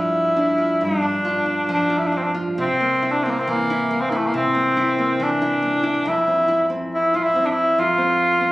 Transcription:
Already playing: G2 F3 A#3 D4 E4 F4
0.37 D4
0.58 F4
0.81 G2 D4
1.02 D4
1.25 F4
1.46 D4
1.69 F3
1.73 D4
1.90 F4
1.98 E4
2.07 D4
2.12 D4
2.17 C4
2.23 D4
2.34 F4
2.58 C3 C4
2.80 A#3
3.02 E4
3.12 D4
3.24 A#3 C4
3.30 A#3
3.39 C4
3.48 E3 A#3
3.70 E4
3.91 A#3
4.01 C4
4.10 A#3 E4
4.16 A3
4.27 A#3
4.34 C3 C4
4.55 A#3
4.77 E4
4.99 A#3
5.20 E3 D4
5.42 E4
5.62 A#3
5.83 E4
6.06 F2 E4
6.27 C4
6.48 E4
6.70 C4
6.95 E4
7.14 E4 F4
7.23 E4
7.36 C4
7.46 D4
7.51 E4
7.78 F2 F4
7.98 C4
8.41 C4

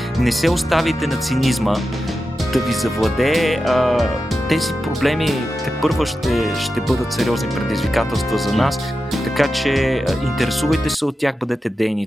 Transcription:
Already playing: A#1 A#2 G#3 D4 F4 G#4 A#4 F5 A#5 D6
0.15 D2 B3 B4, kick, closed hi-hat
0.46 D#2 D#3 A#3 C#4 D#4 F#4 C#5 F#5 D#6, kick, closed hi-hat, tambourine
0.50 A#3 A#4
0.79 closed hi-hat, tambourine
1.11 closed hi-hat, tambourine
1.43 C2 C3 G3 A#3 D#4 C5 A#5 E6, snare, closed hi-hat, tambourine
1.50 E4
1.75 A#5, snare, closed hi-hat
1.93 snare
2.07 E1 F5, snare, closed hi-hat
2.38 F1 G3 C4 D#4 F4 G#4 C5 D#5 F5 D#6, kick, closed hi-hat, crash, tambourine
2.45 G#3
2.71 closed hi-hat, tambourine
3.03 C#4 C#5, kick, closed hi-hat, tambourine
3.34 G#3 C4 D#4 F4 G#4 G5, snare, closed hi-hat, tambourine
3.67 snare, closed hi-hat
3.98 E1 A#3 A#4, kick, closed hi-hat
4.30 F1 G#3 A#3 C4 C#4 F4 G#4 A#4 C5, kick, closed hi-hat, tambourine
4.38 A#4
4.63 closed hi-hat, tambourine
4.95 G#3 G#4, closed hi-hat, tambourine
5.27 D2 D3 A3 C4 D4 D#4 F#4 A4 C5 D#5 F#5 D6, snare, closed hi-hat, tambourine
5.59 closed hi-hat
5.91 F#1, kick, closed hi-hat
6.23 G1 G2 A#3 D4 F4 G4 A#4 D5 F5 G5, kick, closed hi-hat, tambourine
6.54 closed hi-hat, tambourine
6.87 D4 D5, kick, closed hi-hat, tambourine
7.19 C2 C#3 A#3 C#4 D#4 E4 G4 A#4 C5 E5 C6, snare, closed hi-hat, tambourine
7.26 E4
7.51 snare, closed hi-hat
7.83 B1 C4 C5, kick, closed hi-hat
8.14 C2 C3 C4 F4 G4 G#4 C5 F5, kick, closed hi-hat, tambourine
8.24 G#4
8.47 closed hi-hat, tambourine
8.79 G#3 G#4, closed hi-hat, tambourine
9.10 C2 C3 A#3 C4 E4 G4 C5 E5 A#5, snare, closed hi-hat, tambourine
9.43 closed hi-hat
9.76 C2, kick, closed hi-hat
10.06 C#2 C#3 G#3 C4 C#4 F4 G#4 C5 F5 C6, kick, closed hi-hat, tambourine
10.10 F4 G#4 F5
10.39 closed hi-hat, tambourine
10.72 D#4 D#5, kick, closed hi-hat, tambourine

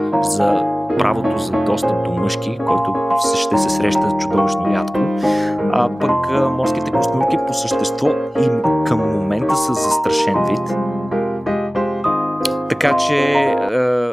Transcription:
Already playing: C6
0.12 G#1 G#2 A#3 D#4 F4 C#5 F5 A#5
0.39 C#5 F5 G#5
0.47 A#3 D#4 F4 G#4
0.89 A#3 D#4 F4 G#4
0.97 F1 F2
1.24 A3 D#4 F4 C#5
1.53 A3 D#4 F4 C#5
1.82 A#1 A#2 A#3 C#4 G#4 C5 C#5 G#5
2.17 A#3 C#4 G#4 C6
2.59 A#3 C#4 G#4 C#5
2.68 F5 G#5 C6
2.94 A#3 C#4 G#4 C#5
3.11 F5 G#5 C6
3.23 A#3 C#4 G#4 A#4
3.53 D#2 D#3 G3 D#4 F4 C#5 G5 A#5
3.87 G3 D#4 F4 G4
3.95 C#5 G5 A#5
4.30 G3 D#4 F4 A#4
4.38 F5 G5 C#6
4.64 G3 D#4 F4 D#5
4.94 G3 D#4 F4 C5
5.23 G#1 G#2 G#3 D#4 G4 C5 D#5 G#5
5.58 G3 G#3 D#4 A#4
6.00 G#3 D#4 G4 D#5
6.08 F1 F2 D#5 A5 C6
6.34 A3 D#4 F4 C5
6.64 A3 D#4 F4 C5
6.93 A#1 A#2 A#3 C#4 G#4 C5 C#5 F5 A#5
7.21 C5 C#5 G#5
7.27 A#3 C#4 G#4 A4
7.33 A#4
7.70 A#3 C#4 G#4 C5
8.05 A#3 C#4 G#4 C5
8.35 A#3 C#4 G#4 A#4
8.64 D#2 D#3 A#3 D#4 G4 C#5 G5 A#5
8.98 A#3 D#4 F#4 C#5
9.04 G4
9.41 A#3 D#4 G4 C#5
9.49 G5 A#5 C#6
9.76 A#3 D#4 G4 D#5
9.84 C6
9.91 A#5
10.05 A#3 D#4 G4 A#4
10.19 A#5
10.34 F1 F2 G#3 F4 G4 D#5 G#5 C6
10.69 G3 G#3 F4 C5
11.11 G#3 F4 G4 A#4
11.46 G#3 F4 G4 D#5
11.75 G#3 F4 G4 C5
12.04 G#1 G#2 C4 F4 G#4 D#5 C6 D#6
12.40 C4 F4 G#4 B4
12.46 C5
12.83 C4 F4 G#4 D#5
12.91 D#5 F5 C6
13.17 C4 F4 G#4 C5
13.35 D#5 F5 A#5
13.46 C4 F4 G#4 A#4

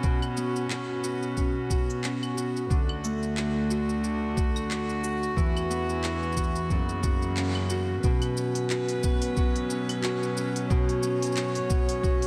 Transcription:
Already playing: B2 B3 C#4 F#4
0.03 B2, kick, shaker
0.22 claves, shaker
0.37 B3, shaker
0.56 shaker
0.70 C#4, clap, shaker
1.03 F#4, shaker
1.23 shaker
1.37 C#4, kick, shaker
1.70 F#4, kick, shaker
1.90 shaker
2.04 C#4, clap, shaker
2.23 claves, shaker
2.37 F#4, shaker
2.57 shaker
2.69 D2 D3 A3 F#4, kick, shaker
2.89 claves
3.04 A3, shaker
3.23 shaker
3.37 D4, clap, shaker
3.71 F#4, shaker
3.89 shaker
4.04 D4, shaker
4.37 F#4, kick, shaker
4.56 claves, shaker
4.70 D4, clap, shaker
4.90 shaker
5.03 F#4, shaker
5.23 shaker
5.36 E2 E3 B3, kick, shaker
5.57 claves, shaker
5.70 B3, shaker
5.89 shaker
6.04 E4, clap, shaker
6.23 shaker
6.32 shaker
6.37 F#4, kick, shaker
6.56 shaker
6.69 F#2 C#3 A#3, kick, shaker
6.89 shaker
7.03 F#4, kick, shaker
7.22 shaker
7.37 C#4, clap, shaker
7.55 claves
7.70 F#4, shaker
8.01 B2 F#3 C#4 B4, kick, shaker
8.22 open hi-hat, claves, shaker
8.37 C#4, shaker
8.55 open hi-hat, shaker
8.70 F#4, clap, shaker
8.88 open hi-hat, shaker
9.03 B3, kick, shaker
9.22 open hi-hat, shaker
9.37 F#4, kick, shaker
9.56 open hi-hat
9.70 C#4, shaker
9.89 open hi-hat, claves, shaker
10.04 F#4, clap, shaker
10.23 shaker
10.37 C#4, shaker
10.56 open hi-hat, shaker
10.70 B2 C#5, kick, shaker
10.89 open hi-hat, shaker
11.03 C#4, shaker
11.22 open hi-hat, shaker
11.26 shaker
11.32 shaker
11.37 F#4, clap, shaker
11.48 shaker
11.55 open hi-hat, shaker
11.70 B3, kick, shaker
11.89 open hi-hat, shaker
12.03 F#4, kick, shaker
12.22 open hi-hat

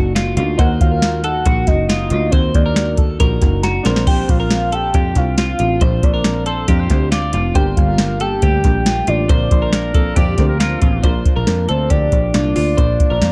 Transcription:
Already playing: F#1 A#3 D#4 F#4
0.15 F4, snare, closed hi-hat
0.36 D2 A#3 D#4 F4 F#4, closed hi-hat
0.58 D#2 D#3 A#3 D#4 F#4 A#4 C5 F#5, kick, closed hi-hat
0.81 D#2 F5, kick, closed hi-hat
0.92 A#4
1.02 D#3 A#3 D#4 F#4, snare, closed hi-hat
1.24 A#3 D#4 A4 F#5, closed hi-hat
1.45 A#1 D#3 A#3 D#4 F#4, kick, closed hi-hat
1.67 F#1 A#3 D#4 F#4 D#5, kick, snare, closed hi-hat
1.88 F4 D#5, snare, closed hi-hat
2.10 D2 A#3 D#4 F4 F#4, closed hi-hat
2.31 D#2 D#3 A#3 D#4 F#4 C5, kick, closed hi-hat
2.54 D#2 D5, kick, closed hi-hat
2.66 A#4
2.75 D#3 A#3 D#4 F#4, snare, closed hi-hat
2.97 A4, kick, closed hi-hat
3.20 A#1 D#3 A#3 D#4 F#4 A#4, kick, closed hi-hat
3.41 F#1 A#3 D#4 F#4, kick, snare, closed hi-hat
3.63 F#4 A#5, snare, closed hi-hat
3.83 A#1 D4 F4 A#4 C5, snare, closed hi-hat
3.88 C4
3.96 snare
4.07 A#2 F3 C4 D4 F4 C5 G5, kick, crash
4.29 A#1 F5, kick, closed hi-hat
4.40 A#4
4.51 F3 C4 D4 F4, snare, closed hi-hat
4.72 A4 G5, closed hi-hat
4.94 F2 A#2 F3 C4 D4 F4 G4, kick, closed hi-hat
5.15 C2 C4 D4 F4 F5, kick, snare, closed hi-hat
5.38 F4 F5, snare, closed hi-hat
5.59 A1 C4 D4 F4, closed hi-hat
5.81 A#1 A#2 F3 C4 D4 F4 C5, kick, closed hi-hat
6.03 A#1 D5, kick, closed hi-hat
6.14 A#4
6.24 F3 C4 D4 F4, snare, closed hi-hat
6.46 A4 C5, closed hi-hat
6.68 F2 A#2 F3 C4 D4 F4 G4 A#4, kick, closed hi-hat
6.80 C5
6.89 D2 C4 D4 F4, kick, snare, closed hi-hat
7.12 F4 D5, snare, closed hi-hat
7.33 F1 C4 D4 F4, closed hi-hat
7.54 G1 G2 D3 G3 A#3 D4 G4 A#4 C5 G5, kick, closed hi-hat
7.77 G1 F5, kick, closed hi-hat
7.88 A#4
7.98 G3 A#3 D4 G4, snare, closed hi-hat
8.20 G3 A#3 D4 G4 A4 G5, closed hi-hat
8.42 D2 G2 D3 G3 A#3 D4 G4, kick, closed hi-hat
8.64 A#1 G3 A#3 D4 G4, kick, snare, closed hi-hat
8.86 F4, snare, closed hi-hat
9.07 A1 G3 A#3 D4 F4 G4 D5, closed hi-hat
9.28 A#1 A#2 D3 F3 A#3 C4 D4 F4 A#4 C5, kick, closed hi-hat
9.51 A#1 C5, kick, closed hi-hat
9.62 A#4
9.72 F3 A#3 C4 F4 A#4, snare, closed hi-hat
9.94 F3 A#3 C4 F4 A4, kick, closed hi-hat
10.16 F2 A#2 D3 F3 A#3 C4 F4 G4 D5, kick, closed hi-hat
10.37 D2 F3 A#3 C4 D4 F4 A#4 C5, kick, snare, closed hi-hat
10.49 A#4
10.60 F4 A#4, snare, closed hi-hat
10.81 A1 F3 A#3 C4 F4, kick, closed hi-hat
11.03 A#1 A#2 F3 A#3 D4 F4 A#4 C5, kick, closed hi-hat
11.26 kick, closed hi-hat
11.36 A#1 A#4
11.47 F2 A#2 F3 A#3 D4 F4 A#4, snare, closed hi-hat
11.68 D2 A#3 F4 A4 C5, closed hi-hat
11.90 D2 F3 A#3 D4 F4 G4 D5, kick, closed hi-hat
12.12 A#1, kick, closed hi-hat
12.34 C2 A#2 F3 A#3 D4 F4 D5, snare, closed hi-hat
12.56 D2 A#3 D4 F4 D5, open hi-hat
12.78 A#1 A#2 F3 A#3 D4 F4 C5, kick, closed hi-hat
13.00 kick, closed hi-hat
13.10 A#1 A#4
13.21 F2 A#2 F3 A#3 D4 F4, snare, closed hi-hat

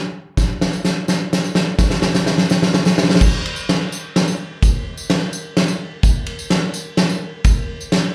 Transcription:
0.37 kick, snare, closed hi-hat, tambourine
0.61 snare, tambourine
0.73 tambourine
0.85 snare, closed hi-hat
1.08 snare, tambourine
1.33 snare, closed hi-hat
1.44 tambourine
1.55 snare
1.79 kick, snare, tambourine
1.90 snare
2.02 snare, tambourine
2.14 snare, tambourine
2.26 snare
2.38 snare, tambourine
2.50 snare, tambourine
2.62 snare
2.74 snare, tambourine
2.85 snare, tambourine
2.98 snare
3.03 snare
3.09 snare, tambourine
3.15 snare
3.21 kick, crash, tambourine
3.45 ride
3.56 tambourine
3.69 snare, ride
3.92 tambourine
4.16 snare, ride
4.28 tambourine
4.63 kick, ride, tambourine
4.75 tambourine
4.97 tambourine
5.10 snare, ride
5.33 tambourine
5.57 snare, ride
5.68 tambourine
6.03 kick, ride, tambourine
6.15 tambourine
6.26 ride
6.39 tambourine
6.50 snare, ride
6.74 tambourine
6.97 snare, ride
7.09 tambourine
7.44 kick, ride, tambourine
7.81 tambourine
7.92 snare, ride

